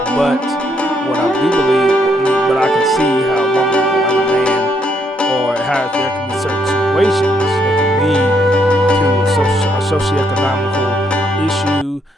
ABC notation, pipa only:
X:1
M:4/4
L:1/16
Q:1/4=81
K:none
V:1 name="Pipa"
[G,D]2 [G,D] [G,D] [G,D]2 [G,D] [G,D] [G,D]2 [G,D]2 [G,D]2 [G,D] [G,D] | [G,D]2 [G,D] [G,D] [G,D]2 [G,D] [G,D] [G,D]2 [G,D]2 [G,D]2 [G,D] [G,D] | [G,D]2 [G,D] [G,D] [G,D]2 [G,D] [G,D] [G,D]2 [G,D]2 [G,D]2 [G,D] [G,D] | [G,D]2 [G,D] [G,D] [G,D]2 [G,D] [G,D] [G,D]2 [G,D]2 [G,D]2 [G,D] [G,D] |]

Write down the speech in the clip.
but what I do believe, I mean, but I could see how a woman or and a man, or how there can be certain situations that can lead to a, soci- a socioeconomical issue